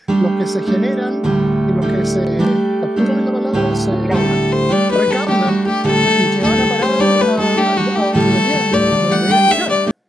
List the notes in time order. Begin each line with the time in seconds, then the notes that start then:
0.08 G3 A3 D4 G4
0.66 G3 A3 D4 G4
1.24 D2 A2 D3 G3 A3 G4
1.82 D2 A2 D3 G3 A3 G4
2.39 G3 A3 D4 G4
2.96 G3 A3 D4 G4
3.53 D2 A2 D3 G3 A3 G4
4.11 D2 A2 D3 G3 A3 G4 A4
4.52 C5
4.69 G3 A3 D4 G4 D5
4.90 A3 D4 G4 B4
5.08 G3 A3 D4 G4 A4
5.27 G3 A3 D4 G4
5.47 G3 A3 D4 F#4 G4
5.65 A3 D4 G4
5.84 D2 A2 D3 G3 A3 G4 A4
6.04 D3 G3 A3 G4
6.23 D3 G3 A3 G4
6.42 D2 A2 D3 G3 A3 G4 A4
6.62 D3 G3 A3 G4
6.81 D3 G3 A3 G4 C5
6.99 G3 A3 D4 G4 D5
7.19 A3 D4 G4 B4
7.38 G3 A3 D4 G4 A4
7.56 G3 A3 D4 G4
7.77 G3 A3 D4 F#4 G4
7.95 A3 D4 G4
8.14 D2 A2 D3 G3 A3 G4 A4
8.34 D3 G3 A3 G4
8.53 D3 G3 A3 G4
8.71 D2 A2 D3 G3 A3 G4 D5
8.91 D3 G3 A3 G4
9.10 D3 G3 A3 G4 F#5
9.28 G3 A3 D4 G4 G5
9.49 A3 D4 G4 E5
9.67 G3 A3 D4 G4 D5
9.86 G3 A3 D4 G4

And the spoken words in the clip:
los que se generan y los que se capturan en la palabra, se recaudan y que van a parar a, donde debieran, donde debieran llegar.